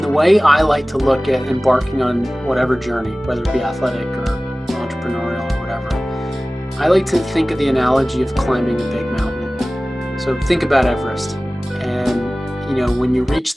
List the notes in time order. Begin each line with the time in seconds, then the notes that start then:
Already playing: F#2 D3 F#3 A3 C4 D4 E4 F#4 A4 B4 C5
0.13 F#4
0.19 G4, closed hi-hat
0.59 F#1 A4, kick, closed hi-hat
0.99 G1 G2 G3 B3 D4 G4 B4, kick, closed hi-hat
1.40 cross-stick, closed hi-hat
1.81 G4, kick, closed hi-hat
2.22 B1 D4 G4 A4, snare
2.27 D5
2.63 high tom
2.84 mid tom
3.05 B1, mid tom
3.24 floor tom
3.45 C2 C3 G3 C4 E4 G4 B4 E5, kick, crash
3.86 closed hi-hat, tambourine
4.26 kick, closed hi-hat, tambourine
4.67 E2 C4 E4 G4 C5, snare, closed hi-hat, tambourine
4.72 G4 C#5 B5
4.80 D5
5.09 closed hi-hat
5.50 B1, kick, closed hi-hat, tambourine
5.90 C2 C3 G3 B3 C4 E4 G4 A4, kick, closed hi-hat
5.95 C4 E5
6.32 snare, closed hi-hat, tambourine
6.71 G4, closed hi-hat, tambourine
7.13 A1 A2 G3 B3 C#4 E4 G4 A4 E5, snare, closed hi-hat, tambourine
7.19 C#4
7.55 closed hi-hat
7.95 C#2, closed hi-hat, tambourine
8.35 D2 D3 F3 C4 D4 F4 G#4 A4 C#5, kick, closed hi-hat
8.40 F4 B4
8.44 A4 D5
8.78 closed hi-hat, tambourine
9.18 kick, closed hi-hat, tambourine
9.58 C2 C3 F3 A3 C4 F4 A4, snare, closed hi-hat, tambourine
9.63 F4 A4 C5
10.01 closed hi-hat
10.42 F1, kick, closed hi-hat, tambourine
10.82 G1 G2 E3 G3 C4 E4 F#4 G4, kick, closed hi-hat
10.86 G4 A4
11.24 snare, closed hi-hat, tambourine
11.63 G4, closed hi-hat, tambourine
11.67 D4 B4
12.05 G1 G2 G3 A#3 B3 D4 G4 B4, snare, closed hi-hat, tambourine
12.13 B3
12.47 closed hi-hat
12.87 B1, kick, closed hi-hat, tambourine
13.28 C2 C3 G3 C4 E4 G4 C5 D5 B5, kick, closed hi-hat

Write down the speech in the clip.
the way i like to look at embarking on whatever journey whether it be athletic or entrepreneurial or whatever i like to think of the analogy of climbing a big mountain. So think about everest. Mm-hmm. And you know when you reach